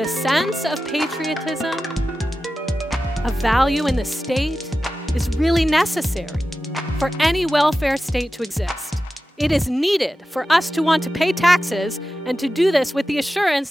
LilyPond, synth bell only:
\new Staff \with { instrumentName = "Synth bell" } { \time 4/4 \key g \dorian \tempo 4 = 125 a'16 c''16 r16 c''16 e''16 r16 e'16 g'16 r16 a'16 g''16 r16 c''16 e''16 r16 e'16 | r16 f'16 g'16 r16 bes'16 d''16 r16 d''16 f''16 r16 f'16 g'16 r16 bes'16 d''16 r16 | r1 | r1 |
r1 | r1 | r1 | }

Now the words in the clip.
a sense of patriotism, of value in the state, is really necessary for any welfare state to exist. It is needed for us to want to pay taxes and to do this with the assurance